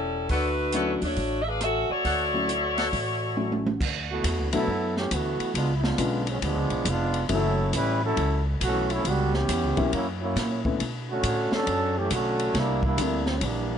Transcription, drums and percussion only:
0.29 kick soft
0.29 open hi-hat soft
0.72 closed hi-hat medium
1.02 open hi-hat soft
1.16 kick soft
1.16 open hi-hat soft
1.61 cross-stick medium
1.61 closed hi-hat soft
2.05 kick soft
2.05 open hi-hat soft
2.49 closed hi-hat soft
2.78 snare soft
2.78 open hi-hat soft
2.93 kick soft
2.93 open hi-hat soft
3.37 high tom soft
3.52 high tom medium
3.66 high tom medium
3.81 kick medium
3.81 crash medium
4.24 kick soft
4.24 hi-hat pedal soft
4.24 ride medium
4.53 ride medium
4.68 kick soft
4.97 snare soft
5.11 kick soft
5.11 hi-hat pedal medium
5.11 ride medium
5.40 ride soft
5.55 kick soft
5.55 ride medium
5.84 snare medium
5.98 kick soft
5.98 hi-hat pedal medium
5.98 ride medium
6.27 ride soft
6.42 kick soft
6.42 ride medium
6.70 ride soft
6.85 kick soft
6.85 hi-hat pedal medium
6.85 ride medium
7.14 ride soft
7.29 kick soft
7.29 ride medium
7.73 kick soft
7.73 hi-hat pedal medium
7.73 ride medium
8.17 kick soft
8.17 ride medium
8.61 kick soft
8.61 hi-hat pedal soft
8.61 ride medium
8.90 ride soft
9.05 kick soft
9.05 ride medium
9.34 snare soft
9.49 kick soft
9.49 hi-hat pedal medium
9.49 ride medium
9.77 kick medium
9.77 ride soft
9.93 kick soft
9.93 ride medium
10.36 kick soft
10.36 snare soft
10.36 hi-hat pedal medium
10.36 ride medium
10.65 kick medium
10.80 kick soft
10.80 ride medium
11.23 kick soft
11.23 hi-hat pedal medium
11.23 ride medium
11.52 snare medium
11.67 kick soft
11.67 ride medium
12.11 kick soft
12.11 hi-hat pedal medium
12.11 ride medium
12.40 ride soft
12.54 kick soft
12.54 snare soft
12.54 ride medium
12.83 kick medium
12.98 kick soft
12.98 hi-hat pedal medium
12.98 ride medium
13.26 snare soft
13.41 kick soft
13.41 ride medium

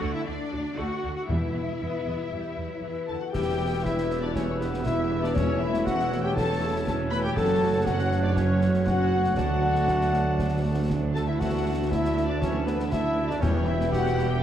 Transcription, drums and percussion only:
3.34 concert bass drum medium
3.34 snare medium
3.34 crash soft
3.86 concert bass drum medium
3.86 snare medium
3.98 snare medium
4.10 snare soft
4.36 concert bass drum medium
4.36 snare medium
4.61 snare soft
4.74 snare medium
4.86 concert bass drum medium
4.86 snare medium
5.24 snare soft
5.36 concert bass drum medium
5.36 snare medium
5.74 snare soft
5.87 concert bass drum medium
5.87 snare medium
6.00 snare soft
6.12 snare soft
6.37 concert bass drum medium
6.37 snare medium
6.87 concert bass drum medium
6.87 snare medium
7.12 snare medium
7.37 concert bass drum medium
7.37 snare medium
7.86 concert bass drum medium
7.86 snare medium
7.99 snare soft
8.12 snare soft
8.36 concert bass drum medium
8.36 snare medium
8.61 snare soft
8.74 snare medium
8.87 concert bass drum medium
8.87 snare medium
9.24 snare medium
9.37 concert bass drum medium
9.37 snare medium
9.75 snare soft
9.88 concert bass drum medium
9.88 snare medium
10.01 snare medium
10.14 snare soft
10.39 concert bass drum medium
10.39 snare medium
10.90 concert bass drum medium
10.90 snare medium
11.15 snare medium
11.41 concert bass drum medium
11.41 snare medium
11.41 crash soft
11.92 concert bass drum medium
11.92 snare medium
12.05 snare medium
12.17 snare soft
12.42 concert bass drum medium
12.42 snare medium
12.67 snare medium
12.80 snare medium
12.92 concert bass drum medium
12.92 snare medium
13.30 snare soft
13.43 concert bass drum medium
13.43 snare medium
13.81 snare medium
13.93 concert bass drum medium
13.93 snare medium
14.06 snare medium
14.19 snare soft

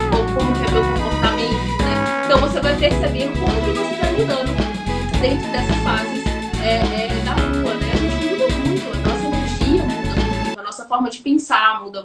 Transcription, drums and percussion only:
0.00 closed hi-hat soft
0.12 kick loud
0.12 snare loud
0.12 cowbell medium
0.12 muted conga soft
0.28 closed hi-hat soft
0.28 muted conga soft
0.28 low conga medium
0.39 closed hi-hat medium
0.39 high conga medium
0.39 low conga medium
0.55 closed hi-hat soft
0.67 kick loud
0.67 closed hi-hat medium
0.67 cowbell medium
0.83 closed hi-hat soft
0.83 muted conga soft
0.96 kick medium
0.96 closed hi-hat medium
0.96 high conga medium
1.11 closed hi-hat medium
1.24 kick loud
1.24 snare loud
1.24 cowbell medium
1.24 muted conga soft
1.39 closed hi-hat soft
1.39 muted conga soft
1.39 high conga medium
1.51 open hi-hat medium
1.51 low conga medium
1.68 closed hi-hat soft
1.68 high conga medium
1.79 kick loud
1.79 closed hi-hat loud
1.79 cowbell medium
1.79 muted conga soft
1.95 closed hi-hat medium
1.95 muted conga soft
2.06 closed hi-hat medium
2.06 high conga medium
2.23 closed hi-hat medium
2.35 kick loud
2.35 snare loud
2.35 cowbell medium
2.35 muted conga soft
2.50 closed hi-hat medium
2.50 low conga medium
2.63 open hi-hat medium
2.63 high conga medium
2.63 low conga medium
2.78 closed hi-hat soft
2.91 kick loud
2.91 closed hi-hat medium
2.91 muted conga soft
3.07 closed hi-hat soft
3.19 closed hi-hat medium
3.19 high conga medium
3.35 closed hi-hat soft
3.47 kick loud
3.47 snare loud
3.47 muted conga soft
3.62 closed hi-hat soft
3.62 high conga medium
3.75 closed hi-hat medium
3.91 closed hi-hat soft
3.91 high conga medium
4.03 kick medium
4.03 closed hi-hat medium
4.03 muted conga soft
4.19 closed hi-hat soft
4.30 closed hi-hat medium
4.30 high conga medium
4.46 closed hi-hat medium
4.58 kick loud
4.58 snare loud
4.58 muted conga soft
4.74 closed hi-hat soft
4.74 low conga medium
4.86 open hi-hat medium
4.86 high conga medium
4.86 low conga medium
5.01 closed hi-hat soft
5.14 kick loud
5.14 closed hi-hat medium
5.30 closed hi-hat soft
5.30 muted conga soft
5.43 closed hi-hat medium
5.43 high conga medium
5.58 closed hi-hat soft
5.69 kick loud
5.69 snare loud
5.86 closed hi-hat soft
5.86 muted conga soft
5.86 high conga medium
5.97 closed hi-hat medium
6.15 closed hi-hat soft
6.15 high conga medium
6.26 kick medium
6.26 closed hi-hat medium
6.42 closed hi-hat soft
6.54 snare soft
6.54 closed hi-hat medium
6.54 high conga medium
6.70 closed hi-hat medium
6.82 kick loud
6.82 snare loud
6.82 muted conga soft
6.97 closed hi-hat medium
6.97 low conga medium
7.09 open hi-hat medium
7.09 high conga medium
7.09 low conga medium
7.25 closed hi-hat soft
7.37 kick loud
7.37 closed hi-hat medium
7.37 muted conga soft
7.53 closed hi-hat soft
7.65 closed hi-hat medium
7.65 high conga medium
7.82 closed hi-hat soft
7.93 kick loud
7.93 snare loud
8.08 closed hi-hat soft
8.08 muted conga soft
8.08 high conga medium
8.21 closed hi-hat medium
8.38 closed hi-hat soft
8.38 high conga medium
8.49 kick loud
8.49 closed hi-hat medium
8.49 muted conga soft
8.65 closed hi-hat medium
8.76 snare soft
8.76 closed hi-hat medium
8.76 high conga medium
8.93 closed hi-hat soft
9.05 kick loud
9.05 snare loud
9.20 closed hi-hat soft
9.20 low conga medium
9.32 open hi-hat medium
9.32 high conga medium
9.32 low conga medium
9.48 closed hi-hat soft
9.61 kick loud
9.61 closed hi-hat medium
9.61 muted conga soft
9.76 closed hi-hat soft
9.76 muted conga soft
9.88 closed hi-hat medium
9.88 high conga medium
10.05 closed hi-hat soft
10.15 kick loud
10.15 snare loud
10.15 muted conga soft
10.31 closed hi-hat soft
10.31 muted conga soft
10.31 high conga medium
10.45 closed hi-hat medium

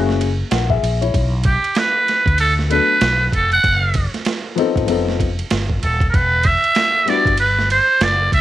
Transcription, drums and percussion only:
0.09 snare soft
0.21 ride medium
0.51 snare loud
0.51 hi-hat pedal medium
0.51 ride medium
0.70 kick medium
0.84 ride medium
1.02 ride soft
1.14 kick medium
1.14 ride medium
1.44 kick medium
1.44 ride medium
1.64 ride soft
1.75 snare loud
1.75 hi-hat pedal soft
1.75 ride medium
2.08 snare soft
2.08 ride soft
2.26 kick medium
2.26 ride soft
2.38 ride medium
2.59 snare soft
2.71 ride medium
3.01 snare loud
3.01 hi-hat pedal medium
3.01 ride medium
3.33 kick medium
3.33 ride medium
3.52 ride soft
3.64 kick medium
3.64 ride medium
3.94 kick medium
3.94 ride medium
4.14 snare soft
4.14 ride soft
4.25 snare loud
4.25 hi-hat pedal medium
4.25 ride medium
4.58 ride medium
4.76 kick medium
4.76 ride soft
4.88 ride medium
5.09 snare soft
5.20 kick medium
5.20 ride medium
5.39 ride soft
5.51 snare loud
5.51 hi-hat pedal soft
5.51 ride medium
5.70 kick medium
5.83 ride medium
6.00 kick medium
6.00 ride soft
6.14 kick loud
6.14 ride medium
6.43 kick loud
6.43 ride medium
6.64 ride soft
6.75 snare medium
6.75 hi-hat pedal soft
6.75 ride medium
7.08 snare soft
7.08 ride medium
7.26 kick medium
7.26 ride soft
7.38 ride medium
7.59 snare soft
7.70 ride medium
8.01 snare loud
8.01 hi-hat pedal medium
8.01 ride medium
8.32 kick medium
8.32 ride medium

